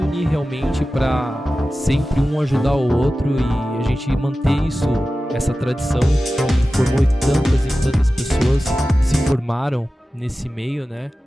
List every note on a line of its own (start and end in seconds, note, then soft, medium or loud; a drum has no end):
0.00 0.10 D2 medium
0.00 6.03 D4 medium
0.00 6.03 D5 medium
0.00 shaker medium
0.15 shaker soft
0.26 0.34 D2 loud
0.26 shaker soft
0.50 shaker medium
0.62 0.70 D1 medium
0.62 0.69 C4 medium
0.62 0.69 E4 medium
0.62 0.69 F4 medium
0.62 0.69 A4 loud
0.62 shaker soft
0.74 0.82 D2 medium
0.74 shaker soft
0.98 1.06 A1 medium
0.98 1.43 C4 medium
0.98 1.43 E4 medium
0.98 1.43 F4 medium
0.98 1.43 A4 medium
0.98 shaker medium
1.10 1.18 D2 medium
1.10 shaker soft
1.22 shaker soft
1.46 1.54 D2 medium
1.46 1.55 C4 medium
1.46 1.55 E4 medium
1.46 1.55 F4 medium
1.46 1.56 A4 medium
1.46 shaker medium
1.58 1.66 D2 medium
1.58 2.16 C4 medium
1.58 2.16 E4 medium
1.58 2.17 F4 medium
1.58 2.17 A4 medium
1.58 shaker soft
1.70 shaker soft
1.94 2.02 C2 medium
1.94 shaker medium
2.07 shaker soft
2.18 2.26 A1 loud
2.18 shaker soft
2.42 shaker medium
2.54 2.62 A2 medium
2.54 2.61 C4 medium
2.54 2.61 E4 medium
2.54 2.61 G4 medium
2.54 2.61 A4 loud
2.54 shaker soft
2.66 2.74 A1 medium
2.66 shaker soft
2.89 2.98 E2 medium
2.89 3.35 C4 medium
2.89 3.35 E4 medium
2.89 3.35 G4 medium
2.89 3.35 A4 loud
2.89 shaker medium
3.02 3.10 A1 medium
3.02 shaker soft
3.14 shaker soft
3.38 3.46 A1 medium
3.38 3.47 C4 medium
3.38 3.47 E4 medium
3.38 3.48 G4 medium
3.38 3.48 A4 medium
3.38 shaker medium
3.50 3.58 A1 medium
3.50 3.84 C4 medium
3.50 3.84 E4 medium
3.50 3.85 G4 medium
3.50 3.85 A4 medium
3.50 shaker soft
3.62 shaker soft
3.86 3.94 G1 medium
3.86 shaker medium
3.99 shaker soft
4.10 4.18 G1 loud
4.10 shaker soft
4.34 shaker medium
4.46 4.54 G2 medium
4.46 4.53 A#3 medium
4.46 4.53 D4 medium
4.46 4.53 F4 medium
4.46 4.53 A4 loud
4.46 shaker soft
4.58 4.66 G1 loud
4.58 shaker soft
4.81 4.90 D2 medium
4.81 5.27 A#3 medium
4.81 5.27 D4 medium
4.81 5.27 F4 medium
4.81 5.27 A4 loud
4.81 shaker medium
4.94 5.02 G1 medium
4.94 shaker soft
5.06 shaker soft
5.30 5.39 A#3 medium
5.30 5.39 D4 medium
5.30 5.40 F4 medium
5.30 5.40 A4 medium
5.30 shaker medium
5.41 6.00 A#3 medium
5.41 6.00 D4 medium
5.41 6.00 F4 medium
5.41 6.01 A4 medium
5.41 shaker soft
5.54 shaker soft
5.78 5.88 D2 soft
5.78 shaker medium
5.90 5.98 D2 medium
5.90 shaker soft
6.02 6.10 C2 loud
6.02 6.33 A#3 loud
6.02 6.33 D4 medium
6.02 6.33 F4 medium
6.02 9.32 G4 medium
6.02 6.34 G4 loud
6.02 9.32 G5 medium
6.02 kick loud
6.02 closed hi-hat medium
6.02 crash loud
6.02 shaker soft
6.14 closed hi-hat soft
6.26 open hi-hat loud
6.26 shaker medium
6.38 6.46 C3 loud
6.38 6.45 A#3 medium
6.38 6.45 D4 medium
6.38 6.45 F4 medium
6.38 6.45 G4 loud
6.38 closed hi-hat medium
6.38 shaker soft
6.49 6.58 C2 loud
6.49 kick loud
6.49 snare loud
6.49 closed hi-hat medium
6.49 shaker soft
6.62 closed hi-hat soft
6.73 6.82 G2 medium
6.73 7.19 A#3 medium
6.73 7.19 D4 medium
6.73 7.19 F4 medium
6.73 7.19 G4 loud
6.73 open hi-hat loud
6.73 shaker medium
6.86 6.94 C2 medium
6.86 closed hi-hat medium
6.86 shaker soft
6.98 kick loud
6.98 closed hi-hat medium
6.98 shaker soft
7.10 closed hi-hat soft
7.21 7.30 C2 medium
7.21 7.31 A#3 medium
7.21 7.31 D4 medium
7.21 7.31 F4 medium
7.21 7.32 G4 loud
7.21 open hi-hat loud
7.21 shaker medium
7.34 7.42 C2 medium
7.34 7.68 A#3 medium
7.34 7.68 D4 medium
7.34 7.68 F4 medium
7.34 7.69 G4 medium
7.34 closed hi-hat medium
7.34 shaker soft
7.45 7.54 C3 medium
7.45 kick loud
7.45 snare loud
7.45 closed hi-hat medium
7.45 shaker soft
7.58 closed hi-hat soft
7.70 7.84 D1 medium
7.70 open hi-hat medium
7.70 shaker medium
7.82 7.90 D2 loud
7.82 closed hi-hat medium
7.82 shaker soft
7.94 8.02 D2 loud
7.94 kick loud
7.94 closed hi-hat medium
7.94 shaker soft
8.06 closed hi-hat soft
8.18 open hi-hat loud
8.18 shaker medium
8.30 8.38 D1 loud
8.30 8.37 C4 loud
8.30 8.37 E4 medium
8.30 8.37 F4 medium
8.30 8.38 A4 loud
8.30 closed hi-hat medium
8.30 shaker soft
8.41 8.50 D2 loud
8.41 kick loud
8.41 snare loud
8.41 closed hi-hat medium
8.41 shaker soft
8.54 closed hi-hat soft
8.66 8.74 A1 medium
8.66 9.11 C4 medium
8.66 9.11 E4 medium
8.66 9.11 F4 medium
8.66 9.11 A4 loud
8.66 open hi-hat loud
8.66 shaker medium
8.78 8.86 D2 medium
8.78 closed hi-hat medium
8.78 shaker soft
8.90 kick loud
8.90 closed hi-hat medium
8.90 shaker soft
9.02 closed hi-hat soft
9.13 9.22 D2 medium
9.13 9.23 C4 medium
9.13 9.23 E4 medium
9.13 9.23 F4 medium
9.13 9.24 A4 medium
9.13 open hi-hat loud
9.13 shaker medium
9.26 9.32 D2 medium
9.26 9.32 C4 medium
9.26 9.32 E4 medium
9.26 9.32 F4 medium
9.26 9.32 A4 medium
9.26 closed hi-hat medium
9.26 shaker soft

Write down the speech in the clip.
unir realmente para sempre um ajudar o outro e a gente manter isso, essa tradição que formou tantas e tantas pessoas se formaram nesse meio, né?